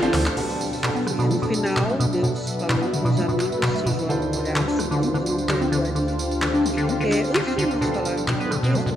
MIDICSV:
0, 0, Header, 1, 7, 480
1, 0, Start_track
1, 0, Key_signature, 2, "minor"
1, 0, Tempo, 465116
1, 382, Time_signature, 4, 2, 24, 8
1, 9241, End_track
2, 0, Start_track
2, 0, Title_t, "Ambient pad"
2, 0, Program_c, 0, 92
2, 0, Note_on_c, 0, 67, 88
2, 0, Note_on_c, 0, 72, 73
2, 0, Note_on_c, 0, 77, 78
2, 0, Note_on_c, 0, 81, 79
2, 382, Note_off_c, 0, 72, 0
2, 382, Note_on_c, 0, 66, 71
2, 383, Note_off_c, 0, 67, 0
2, 383, Note_off_c, 0, 77, 0
2, 434, Note_on_c, 0, 71, 73
2, 844, Note_on_c, 0, 76, 79
2, 4222, Note_off_c, 0, 66, 0
2, 4222, Note_off_c, 0, 71, 0
2, 4222, Note_on_c, 0, 62, 72
2, 4223, Note_off_c, 0, 76, 0
2, 4411, Note_on_c, 0, 67, 77
2, 4671, Note_on_c, 0, 77, 74
2, 4872, Note_on_c, 0, 72, 84
2, 8061, Note_off_c, 0, 67, 0
2, 8061, Note_off_c, 0, 72, 0
2, 8061, Note_off_c, 0, 77, 0
2, 8062, Note_on_c, 0, 66, 75
2, 8063, Note_off_c, 0, 81, 0
2, 8360, Note_on_c, 0, 81, 74
2, 9241, Note_off_c, 0, 62, 0
2, 9241, Note_off_c, 0, 66, 0
2, 9241, Note_off_c, 0, 81, 0
2, 9241, End_track
3, 0, Start_track
3, 0, Title_t, "Grand piano"
3, 0, Program_c, 1, 0
3, 27, Note_on_c, 1, 62, 100
3, 27, Note_on_c, 1, 65, 92
3, 27, Note_on_c, 1, 69, 92
3, 27, Note_on_c, 1, 72, 108
3, 124, Note_off_c, 1, 69, 0
3, 124, Note_off_c, 1, 72, 0
3, 125, Note_off_c, 1, 62, 0
3, 125, Note_off_c, 1, 65, 0
3, 141, Note_on_c, 1, 72, 117
3, 142, Note_on_c, 1, 62, 104
3, 142, Note_on_c, 1, 65, 95
3, 142, Note_on_c, 1, 69, 97
3, 247, Note_off_c, 1, 62, 0
3, 247, Note_off_c, 1, 65, 0
3, 247, Note_off_c, 1, 69, 0
3, 247, Note_off_c, 1, 72, 0
3, 382, Note_on_c, 1, 59, 73
3, 382, Note_on_c, 1, 62, 63
3, 382, Note_on_c, 1, 66, 67
3, 382, Note_on_c, 1, 69, 80
3, 4194, Note_off_c, 1, 59, 0
3, 4194, Note_off_c, 1, 62, 0
3, 4194, Note_off_c, 1, 66, 0
3, 4194, Note_off_c, 1, 69, 0
3, 4222, Note_on_c, 1, 62, 74
3, 4222, Note_on_c, 1, 65, 67
3, 4222, Note_on_c, 1, 69, 65
3, 4222, Note_on_c, 1, 72, 79
3, 8035, Note_off_c, 1, 62, 0
3, 8035, Note_off_c, 1, 65, 0
3, 8035, Note_off_c, 1, 69, 0
3, 8035, Note_off_c, 1, 72, 0
3, 8062, Note_on_c, 1, 59, 75
3, 8062, Note_on_c, 1, 62, 67
3, 8062, Note_on_c, 1, 66, 66
3, 8062, Note_on_c, 1, 69, 79
3, 9241, Note_off_c, 1, 59, 0
3, 9241, Note_off_c, 1, 62, 0
3, 9241, Note_off_c, 1, 66, 0
3, 9241, Note_off_c, 1, 69, 0
3, 9241, End_track
4, 0, Start_track
4, 0, Title_t, "Analog synth pad"
4, 0, Program_c, 2, 89
4, 0, Note_on_c, 2, 50, 82
4, 0, Note_on_c, 2, 57, 78
4, 0, Note_on_c, 2, 60, 76
4, 0, Note_on_c, 2, 65, 88
4, 341, Note_off_c, 2, 50, 0
4, 343, Note_off_c, 2, 57, 0
4, 343, Note_off_c, 2, 60, 0
4, 344, Note_off_c, 2, 65, 0
4, 381, Note_on_c, 2, 47, 80
4, 381, Note_on_c, 2, 62, 74
4, 381, Note_on_c, 2, 69, 87
4, 382, Note_on_c, 2, 54, 71
4, 2282, Note_off_c, 2, 69, 0
4, 2302, Note_on_c, 2, 71, 87
4, 4183, Note_off_c, 2, 47, 0
4, 4183, Note_off_c, 2, 54, 0
4, 4183, Note_off_c, 2, 62, 0
4, 4203, Note_off_c, 2, 71, 0
4, 4222, Note_on_c, 2, 65, 73
4, 4223, Note_on_c, 2, 38, 77
4, 4223, Note_on_c, 2, 50, 74
4, 4223, Note_on_c, 2, 72, 90
4, 8024, Note_off_c, 2, 38, 0
4, 8024, Note_off_c, 2, 50, 0
4, 8024, Note_off_c, 2, 65, 0
4, 8024, Note_off_c, 2, 72, 0
4, 8063, Note_on_c, 2, 47, 80
4, 8063, Note_on_c, 2, 54, 74
4, 8063, Note_on_c, 2, 62, 73
4, 8063, Note_on_c, 2, 69, 90
4, 9241, Note_off_c, 2, 47, 0
4, 9241, Note_off_c, 2, 54, 0
4, 9241, Note_off_c, 2, 62, 0
4, 9241, Note_off_c, 2, 69, 0
4, 9241, End_track
5, 0, Start_track
5, 0, Title_t, "Acid bass"
5, 0, Program_c, 3, 38
5, 26, Note_on_c, 3, 60, 77
5, 90, Note_off_c, 3, 60, 0
5, 140, Note_on_c, 3, 50, 102
5, 210, Note_off_c, 3, 50, 0
5, 380, Note_on_c, 3, 47, 80
5, 423, Note_off_c, 3, 47, 0
5, 861, Note_on_c, 3, 47, 97
5, 931, Note_off_c, 3, 47, 0
5, 986, Note_on_c, 3, 59, 70
5, 1101, Note_on_c, 3, 47, 75
5, 1116, Note_off_c, 3, 59, 0
5, 1170, Note_off_c, 3, 47, 0
5, 1226, Note_on_c, 3, 47, 101
5, 1341, Note_on_c, 3, 59, 94
5, 1357, Note_off_c, 3, 47, 0
5, 1410, Note_off_c, 3, 59, 0
5, 1466, Note_on_c, 3, 47, 95
5, 1505, Note_off_c, 3, 47, 0
5, 1821, Note_on_c, 3, 47, 100
5, 1890, Note_off_c, 3, 47, 0
5, 1948, Note_on_c, 3, 57, 77
5, 2011, Note_off_c, 3, 57, 0
5, 2062, Note_on_c, 3, 47, 97
5, 2131, Note_off_c, 3, 47, 0
5, 2302, Note_on_c, 3, 47, 83
5, 2343, Note_off_c, 3, 47, 0
5, 2782, Note_on_c, 3, 47, 96
5, 2851, Note_off_c, 3, 47, 0
5, 2907, Note_on_c, 3, 59, 72
5, 3022, Note_on_c, 3, 47, 74
5, 3037, Note_off_c, 3, 59, 0
5, 3091, Note_off_c, 3, 47, 0
5, 3148, Note_on_c, 3, 47, 102
5, 3262, Note_on_c, 3, 59, 96
5, 3278, Note_off_c, 3, 47, 0
5, 3331, Note_off_c, 3, 59, 0
5, 3388, Note_on_c, 3, 47, 95
5, 3426, Note_off_c, 3, 47, 0
5, 3743, Note_on_c, 3, 47, 99
5, 3811, Note_off_c, 3, 47, 0
5, 3868, Note_on_c, 3, 57, 73
5, 3931, Note_off_c, 3, 57, 0
5, 3982, Note_on_c, 3, 47, 98
5, 4051, Note_off_c, 3, 47, 0
5, 4222, Note_on_c, 3, 50, 80
5, 4264, Note_off_c, 3, 50, 0
5, 4702, Note_on_c, 3, 50, 97
5, 4771, Note_off_c, 3, 50, 0
5, 4828, Note_on_c, 3, 62, 72
5, 4943, Note_on_c, 3, 50, 73
5, 4959, Note_off_c, 3, 62, 0
5, 5011, Note_off_c, 3, 50, 0
5, 5067, Note_on_c, 3, 50, 99
5, 5183, Note_on_c, 3, 62, 97
5, 5198, Note_off_c, 3, 50, 0
5, 5251, Note_off_c, 3, 62, 0
5, 5308, Note_on_c, 3, 50, 96
5, 5345, Note_off_c, 3, 50, 0
5, 5662, Note_on_c, 3, 50, 102
5, 5731, Note_off_c, 3, 50, 0
5, 5787, Note_on_c, 3, 60, 74
5, 5850, Note_off_c, 3, 60, 0
5, 5902, Note_on_c, 3, 50, 102
5, 5971, Note_off_c, 3, 50, 0
5, 6142, Note_on_c, 3, 50, 81
5, 6183, Note_off_c, 3, 50, 0
5, 6622, Note_on_c, 3, 50, 97
5, 6691, Note_off_c, 3, 50, 0
5, 6748, Note_on_c, 3, 62, 70
5, 6863, Note_on_c, 3, 50, 73
5, 6878, Note_off_c, 3, 62, 0
5, 6931, Note_off_c, 3, 50, 0
5, 6988, Note_on_c, 3, 50, 100
5, 7103, Note_on_c, 3, 62, 97
5, 7118, Note_off_c, 3, 50, 0
5, 7171, Note_off_c, 3, 62, 0
5, 7229, Note_on_c, 3, 50, 100
5, 7266, Note_off_c, 3, 50, 0
5, 7583, Note_on_c, 3, 50, 96
5, 7651, Note_off_c, 3, 50, 0
5, 7709, Note_on_c, 3, 60, 79
5, 7771, Note_off_c, 3, 60, 0
5, 7822, Note_on_c, 3, 50, 99
5, 7891, Note_off_c, 3, 50, 0
5, 8063, Note_on_c, 3, 47, 82
5, 8104, Note_off_c, 3, 47, 0
5, 8542, Note_on_c, 3, 47, 101
5, 8611, Note_off_c, 3, 47, 0
5, 8668, Note_on_c, 3, 59, 74
5, 8783, Note_on_c, 3, 47, 74
5, 8798, Note_off_c, 3, 59, 0
5, 8851, Note_off_c, 3, 47, 0
5, 8908, Note_on_c, 3, 47, 103
5, 9022, Note_on_c, 3, 59, 95
5, 9038, Note_off_c, 3, 47, 0
5, 9091, Note_off_c, 3, 59, 0
5, 9147, Note_on_c, 3, 47, 96
5, 9185, Note_off_c, 3, 47, 0
5, 9241, End_track
6, 0, Start_track
6, 0, Title_t, "Sub bass"
6, 0, Program_c, 4, 38
6, 141, Note_on_c, 4, 38, 83
6, 297, Note_off_c, 4, 38, 0
6, 9241, End_track
7, 0, Start_track
7, 0, Title_t, "Drums"
7, 27, Note_on_c, 9, 38, 34
7, 27, Note_on_c, 9, 42, 41
7, 34, Note_on_c, 9, 54, 23
7, 130, Note_off_c, 9, 38, 0
7, 130, Note_off_c, 9, 42, 0
7, 137, Note_off_c, 9, 54, 0
7, 141, Note_on_c, 9, 39, 91
7, 141, Note_on_c, 9, 46, 109
7, 142, Note_on_c, 9, 54, 64
7, 149, Note_off_c, 9, 54, 0
7, 149, Note_on_c, 9, 54, 89
7, 244, Note_off_c, 9, 39, 0
7, 244, Note_off_c, 9, 46, 0
7, 252, Note_off_c, 9, 54, 0
7, 267, Note_on_c, 9, 38, 37
7, 267, Note_on_c, 9, 39, 99
7, 274, Note_on_c, 9, 54, 37
7, 370, Note_off_c, 9, 39, 0
7, 371, Note_off_c, 9, 38, 0
7, 377, Note_off_c, 9, 54, 0
7, 381, Note_on_c, 9, 49, 81
7, 389, Note_on_c, 9, 54, 43
7, 485, Note_off_c, 9, 49, 0
7, 492, Note_off_c, 9, 54, 0
7, 514, Note_on_c, 9, 54, 22
7, 617, Note_off_c, 9, 54, 0
7, 629, Note_on_c, 9, 54, 74
7, 732, Note_off_c, 9, 54, 0
7, 754, Note_on_c, 9, 54, 31
7, 858, Note_off_c, 9, 54, 0
7, 864, Note_on_c, 9, 39, 120
7, 869, Note_on_c, 9, 54, 43
7, 967, Note_off_c, 9, 39, 0
7, 972, Note_off_c, 9, 54, 0
7, 994, Note_on_c, 9, 54, 21
7, 1097, Note_off_c, 9, 54, 0
7, 1101, Note_on_c, 9, 37, 54
7, 1109, Note_on_c, 9, 54, 73
7, 1205, Note_off_c, 9, 37, 0
7, 1212, Note_off_c, 9, 54, 0
7, 1234, Note_on_c, 9, 54, 32
7, 1337, Note_off_c, 9, 54, 0
7, 1349, Note_on_c, 9, 54, 41
7, 1452, Note_off_c, 9, 54, 0
7, 1474, Note_on_c, 9, 54, 21
7, 1578, Note_off_c, 9, 54, 0
7, 1589, Note_on_c, 9, 54, 75
7, 1692, Note_off_c, 9, 54, 0
7, 1714, Note_on_c, 9, 54, 33
7, 1818, Note_off_c, 9, 54, 0
7, 1824, Note_on_c, 9, 39, 117
7, 1829, Note_on_c, 9, 54, 43
7, 1927, Note_off_c, 9, 39, 0
7, 1932, Note_off_c, 9, 54, 0
7, 1955, Note_on_c, 9, 54, 21
7, 2058, Note_off_c, 9, 54, 0
7, 2069, Note_on_c, 9, 54, 77
7, 2172, Note_off_c, 9, 54, 0
7, 2195, Note_on_c, 9, 54, 32
7, 2298, Note_off_c, 9, 54, 0
7, 2309, Note_on_c, 9, 54, 42
7, 2413, Note_off_c, 9, 54, 0
7, 2435, Note_on_c, 9, 54, 20
7, 2538, Note_off_c, 9, 54, 0
7, 2549, Note_on_c, 9, 54, 71
7, 2652, Note_off_c, 9, 54, 0
7, 2675, Note_on_c, 9, 54, 32
7, 2778, Note_off_c, 9, 54, 0
7, 2784, Note_on_c, 9, 39, 118
7, 2790, Note_on_c, 9, 54, 41
7, 2888, Note_off_c, 9, 39, 0
7, 2893, Note_off_c, 9, 54, 0
7, 2915, Note_on_c, 9, 54, 21
7, 3018, Note_off_c, 9, 54, 0
7, 3030, Note_on_c, 9, 54, 70
7, 3133, Note_off_c, 9, 54, 0
7, 3155, Note_on_c, 9, 54, 30
7, 3258, Note_off_c, 9, 54, 0
7, 3270, Note_on_c, 9, 54, 41
7, 3373, Note_off_c, 9, 54, 0
7, 3395, Note_on_c, 9, 54, 20
7, 3498, Note_off_c, 9, 54, 0
7, 3504, Note_on_c, 9, 39, 37
7, 3510, Note_on_c, 9, 54, 73
7, 3608, Note_off_c, 9, 39, 0
7, 3613, Note_off_c, 9, 54, 0
7, 3635, Note_on_c, 9, 54, 30
7, 3738, Note_off_c, 9, 54, 0
7, 3745, Note_on_c, 9, 39, 122
7, 3750, Note_on_c, 9, 54, 42
7, 3848, Note_off_c, 9, 39, 0
7, 3853, Note_off_c, 9, 54, 0
7, 3875, Note_on_c, 9, 54, 21
7, 3978, Note_off_c, 9, 54, 0
7, 3990, Note_on_c, 9, 54, 75
7, 4093, Note_off_c, 9, 54, 0
7, 4115, Note_on_c, 9, 54, 31
7, 4219, Note_off_c, 9, 54, 0
7, 4230, Note_on_c, 9, 54, 40
7, 4333, Note_off_c, 9, 54, 0
7, 4355, Note_on_c, 9, 54, 20
7, 4458, Note_off_c, 9, 54, 0
7, 4470, Note_on_c, 9, 54, 72
7, 4573, Note_off_c, 9, 54, 0
7, 4595, Note_on_c, 9, 54, 31
7, 4698, Note_off_c, 9, 54, 0
7, 4704, Note_on_c, 9, 39, 114
7, 4709, Note_on_c, 9, 54, 42
7, 4807, Note_off_c, 9, 39, 0
7, 4813, Note_off_c, 9, 54, 0
7, 4835, Note_on_c, 9, 54, 20
7, 4938, Note_off_c, 9, 54, 0
7, 4942, Note_on_c, 9, 37, 60
7, 4950, Note_on_c, 9, 54, 69
7, 5046, Note_off_c, 9, 37, 0
7, 5053, Note_off_c, 9, 54, 0
7, 5075, Note_on_c, 9, 54, 31
7, 5178, Note_off_c, 9, 54, 0
7, 5190, Note_on_c, 9, 54, 39
7, 5293, Note_off_c, 9, 54, 0
7, 5315, Note_on_c, 9, 54, 20
7, 5418, Note_off_c, 9, 54, 0
7, 5430, Note_on_c, 9, 54, 71
7, 5533, Note_off_c, 9, 54, 0
7, 5556, Note_on_c, 9, 54, 31
7, 5659, Note_off_c, 9, 54, 0
7, 5665, Note_on_c, 9, 39, 117
7, 5670, Note_on_c, 9, 54, 41
7, 5768, Note_off_c, 9, 39, 0
7, 5774, Note_off_c, 9, 54, 0
7, 5795, Note_on_c, 9, 54, 20
7, 5899, Note_off_c, 9, 54, 0
7, 5910, Note_on_c, 9, 54, 76
7, 6013, Note_off_c, 9, 54, 0
7, 6035, Note_on_c, 9, 54, 31
7, 6139, Note_off_c, 9, 54, 0
7, 6150, Note_on_c, 9, 54, 42
7, 6253, Note_off_c, 9, 54, 0
7, 6275, Note_on_c, 9, 54, 22
7, 6378, Note_off_c, 9, 54, 0
7, 6390, Note_on_c, 9, 54, 74
7, 6493, Note_off_c, 9, 54, 0
7, 6515, Note_on_c, 9, 54, 32
7, 6618, Note_off_c, 9, 54, 0
7, 6625, Note_on_c, 9, 39, 114
7, 6630, Note_on_c, 9, 54, 41
7, 6728, Note_off_c, 9, 39, 0
7, 6733, Note_off_c, 9, 54, 0
7, 6755, Note_on_c, 9, 54, 21
7, 6858, Note_off_c, 9, 54, 0
7, 6870, Note_on_c, 9, 54, 68
7, 6973, Note_off_c, 9, 54, 0
7, 6995, Note_on_c, 9, 54, 31
7, 7098, Note_off_c, 9, 54, 0
7, 7109, Note_on_c, 9, 54, 40
7, 7213, Note_off_c, 9, 54, 0
7, 7235, Note_on_c, 9, 54, 21
7, 7338, Note_off_c, 9, 54, 0
7, 7345, Note_on_c, 9, 39, 36
7, 7350, Note_on_c, 9, 54, 72
7, 7448, Note_off_c, 9, 39, 0
7, 7453, Note_off_c, 9, 54, 0
7, 7475, Note_on_c, 9, 54, 30
7, 7578, Note_off_c, 9, 54, 0
7, 7585, Note_on_c, 9, 39, 111
7, 7590, Note_on_c, 9, 54, 41
7, 7688, Note_off_c, 9, 39, 0
7, 7693, Note_off_c, 9, 54, 0
7, 7716, Note_on_c, 9, 54, 21
7, 7819, Note_off_c, 9, 54, 0
7, 7830, Note_on_c, 9, 54, 76
7, 7934, Note_off_c, 9, 54, 0
7, 7956, Note_on_c, 9, 54, 30
7, 8059, Note_off_c, 9, 54, 0
7, 8070, Note_on_c, 9, 54, 42
7, 8174, Note_off_c, 9, 54, 0
7, 8195, Note_on_c, 9, 54, 22
7, 8299, Note_off_c, 9, 54, 0
7, 8310, Note_on_c, 9, 54, 73
7, 8413, Note_off_c, 9, 54, 0
7, 8435, Note_on_c, 9, 54, 33
7, 8538, Note_off_c, 9, 54, 0
7, 8545, Note_on_c, 9, 39, 109
7, 8550, Note_on_c, 9, 54, 43
7, 8648, Note_off_c, 9, 39, 0
7, 8653, Note_off_c, 9, 54, 0
7, 8675, Note_on_c, 9, 54, 21
7, 8779, Note_off_c, 9, 54, 0
7, 8783, Note_on_c, 9, 37, 59
7, 8790, Note_on_c, 9, 54, 76
7, 8886, Note_off_c, 9, 37, 0
7, 8893, Note_off_c, 9, 54, 0
7, 8916, Note_on_c, 9, 54, 32
7, 9019, Note_off_c, 9, 54, 0
7, 9031, Note_on_c, 9, 54, 41
7, 9134, Note_off_c, 9, 54, 0
7, 9156, Note_on_c, 9, 54, 21
7, 9241, Note_off_c, 9, 54, 0
7, 9241, End_track
0, 0, End_of_file